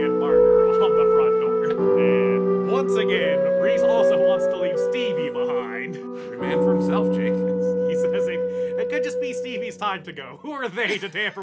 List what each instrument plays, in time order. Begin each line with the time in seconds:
Already playing: harp B1 B3 D#4 A4, flute A4
0.23 harp B4
0.51 harp A4
0.82 harp B3
1.13 harp A4
1.45 harp B3
1.77 harp B1, flute G4
2.11 harp B3
2.48 harp G4
2.85 harp B3
3.21 harp E4, flute C#5
3.60 harp B3
3.97 harp G4
4.36 harp A4
4.74 harp G4, flute B4
5.17 harp B3
5.59 harp G4
6.02 harp B3
6.38 harp B1 F#2 F#3 B3 F#4, flute B4
6.43 harp D4